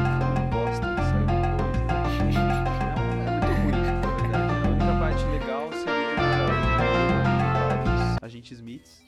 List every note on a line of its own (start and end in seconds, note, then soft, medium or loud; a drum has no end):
0.00 0.46 F1 loud
0.00 0.15 F3 loud
0.00 0.16 F4 loud
0.00 0.16 F5 medium
0.05 high conga soft
0.05 low agogo loud
0.21 0.46 C4 medium
0.21 0.46 C5 medium
0.21 0.46 C6 medium
0.21 high conga soft
0.21 low agogo medium
0.36 high conga loud
0.36 low agogo loud
0.51 0.80 A#1 loud
0.51 0.77 A#3 medium
0.51 0.77 A#4 medium
0.51 0.77 A#5 medium
0.51 high conga soft
0.67 high conga soft
0.67 low agogo medium
0.82 0.96 G1 medium
0.82 0.95 F4 medium
0.82 0.95 F5 medium
0.82 0.95 F6 medium
0.82 high conga soft
0.97 1.68 F1 medium
0.97 1.23 D4 medium
0.97 1.23 D5 medium
0.97 1.23 D6 medium
0.97 high conga soft
0.97 low agogo medium
1.13 high conga medium
1.28 1.53 F3 medium
1.28 1.53 F4 medium
1.28 1.53 F5 medium
1.28 high conga soft
1.28 low agogo medium
1.43 high conga soft
1.43 low agogo loud
1.58 1.84 C4 medium
1.58 1.84 C5 medium
1.58 1.84 C6 medium
1.58 high conga loud
1.74 2.17 A#1 loud
1.74 high conga soft
1.74 low agogo medium
1.89 2.02 F3 medium
1.89 2.02 F4 medium
1.89 2.02 F5 medium
1.89 high conga soft
1.89 low conga medium
1.89 low agogo loud
2.04 2.30 D4 medium
2.04 2.30 D5 medium
2.04 2.30 D6 medium
2.04 high conga soft
2.04 low conga medium
2.20 2.91 F1 loud
2.20 high conga medium
2.20 low timbale medium
2.20 low agogo medium
2.35 2.60 F3 medium
2.35 2.60 F4 medium
2.35 2.61 F5 loud
2.35 high conga medium
2.50 high conga soft
2.50 low agogo loud
2.65 2.91 C4 medium
2.65 2.91 C5 medium
2.65 2.91 C6 medium
2.65 high conga soft
2.65 low agogo medium
2.81 high conga medium
2.81 low agogo loud
2.96 3.39 A#1 loud
2.96 3.21 A#3 medium
2.96 3.22 A#4 medium
2.96 3.22 A#5 medium
2.96 high conga soft
3.11 high conga soft
3.11 low agogo medium
3.27 3.39 F4 medium
3.27 3.39 F5 medium
3.27 3.40 F6 medium
3.27 high conga soft
3.42 4.13 F1 loud
3.42 3.67 D4 medium
3.42 3.67 D5 medium
3.42 3.68 D6 medium
3.42 high conga soft
3.42 low timbale medium
3.42 low agogo loud
3.57 high conga medium
3.72 3.98 F3 medium
3.72 3.98 F4 medium
3.72 3.98 F5 medium
3.72 high conga soft
3.72 low agogo medium
3.88 high conga soft
3.88 low agogo loud
4.03 4.28 C4 medium
4.03 4.29 C5 medium
4.03 4.29 C6 medium
4.03 high conga loud
4.18 4.61 A#1 loud
4.18 high conga soft
4.18 low agogo medium
4.33 4.46 F3 medium
4.33 4.47 F4 medium
4.33 4.47 F5 medium
4.33 high conga soft
4.33 low conga medium
4.33 low agogo loud
4.49 4.74 D4 medium
4.49 4.74 D5 medium
4.49 4.74 D6 medium
4.49 high conga soft
4.49 low conga medium
4.64 5.35 F1 loud
4.64 high conga medium
4.64 low timbale medium
4.64 low agogo medium
4.79 5.05 F3 loud
4.79 5.05 F4 loud
4.79 5.05 F5 loud
4.79 high conga medium
5.11 5.36 C4 medium
5.11 5.36 C5 medium
5.11 5.36 C6 medium
5.40 5.66 A#3 medium
5.40 5.66 A#4 medium
5.40 5.66 A#5 medium
5.72 5.84 F4 medium
5.72 5.84 F5 medium
5.72 5.84 F6 medium
5.87 6.15 A#3 medium
5.87 6.12 D4 medium
5.87 6.16 F4 medium
5.87 6.15 A#4 loud
5.87 6.12 D5 medium
5.87 6.12 D6 medium
6.17 6.60 F1 medium
6.17 6.42 F3 medium
6.17 6.46 D4 loud
6.17 6.43 F4 medium
6.17 6.46 A4 medium
6.17 6.46 D5 loud
6.17 6.43 F5 medium
6.17 high conga soft
6.17 low agogo medium
6.33 high conga soft
6.33 low agogo loud
6.48 6.73 A3 medium
6.48 6.79 E4 loud
6.48 6.73 A4 medium
6.48 6.73 C5 medium
6.48 6.78 C5 loud
6.48 6.79 E5 loud
6.48 high conga loud
6.63 7.06 A#1 loud
6.63 high conga soft
6.63 low agogo medium
6.78 6.91 A#3 medium
6.78 7.22 C4 loud
6.78 7.22 F4 medium
6.78 6.91 A#4 medium
6.78 7.22 C5 loud
6.78 6.92 D5 medium
6.78 high conga soft
6.78 low conga medium
6.78 low agogo loud
6.93 7.19 F3 loud
6.93 7.19 F4 loud
6.93 7.19 F5 loud
6.93 high conga soft
7.09 7.80 F1 loud
7.09 high conga medium
7.09 low timbale medium
7.09 low agogo medium
7.24 7.49 F3 loud
7.24 7.40 A#3 medium
7.24 7.50 F4 loud
7.24 7.40 G4 medium
7.24 7.40 A#4 medium
7.24 7.50 F5 loud
7.24 high conga medium
7.40 7.69 A3 medium
7.40 7.69 F4 medium
7.40 7.69 A4 medium
7.40 high conga soft
7.40 low agogo loud
7.55 7.80 A3 medium
7.55 7.80 A4 medium
7.55 7.80 C5 medium
7.55 high conga soft
7.55 low agogo medium
7.70 high conga loud
7.70 low agogo loud
7.85 8.18 A#1 loud
7.85 8.11 F3 medium
7.85 8.11 F4 loud
7.85 8.11 F5 medium
7.85 high conga soft
8.00 high conga soft
8.00 low agogo medium